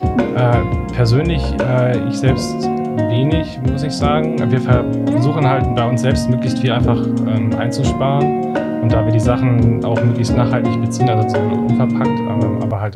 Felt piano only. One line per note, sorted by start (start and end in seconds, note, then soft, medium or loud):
0.00 0.15 C#3 medium
0.00 0.17 G#3 medium
0.00 0.19 D#4 medium
0.00 0.20 F4 medium
0.00 2.28 C5 medium
0.15 1.10 C#3 medium
0.15 1.11 G#3 medium
0.15 1.11 D#4 medium
0.20 1.12 F4 medium
0.20 1.13 A#4 medium
2.25 3.19 D#3 medium
2.25 3.20 A#3 medium
2.25 3.21 F5 medium
2.30 3.22 F#3 medium
2.30 2.36 B4 medium
2.38 3.26 C5 medium
3.99 4.68 D#3 medium
3.99 4.68 A#3 medium
3.99 4.70 F4 medium
4.04 4.71 F#4 medium
4.04 4.72 C5 medium
4.69 5.82 A#2 medium
4.69 5.83 A#3 medium
4.69 5.84 C#4 medium
4.73 5.84 D#4 medium
4.73 5.85 G#4 medium
4.73 5.86 C5 medium
6.78 7.48 A#2 medium
6.78 7.48 A#3 medium
6.78 6.88 C4 soft
6.82 7.50 D#4 medium
6.82 7.50 G#4 medium
6.82 7.51 A#4 medium
6.87 7.52 C#3 medium
7.83 8.77 D#3 medium
7.83 8.78 A#3 medium
7.83 8.79 F5 medium
7.88 8.80 F#3 medium
7.88 8.80 C5 medium
9.57 10.27 D#3 medium
9.57 10.27 A#3 medium
9.57 10.28 F4 medium
9.62 10.29 F#4 medium
9.62 10.30 A#4 medium
10.27 11.40 A#2 medium
10.27 11.41 A#3 medium
10.27 11.42 C#4 medium
10.31 11.43 D#4 medium
10.31 11.43 G#4 medium
10.31 10.39 B4 medium
10.40 11.47 C5 medium
12.36 12.71 A#2 medium
12.36 12.71 A#3 medium
12.36 12.71 C#4 medium
12.36 12.71 D#4 medium
12.41 12.71 G#4 medium
12.41 12.71 C5 medium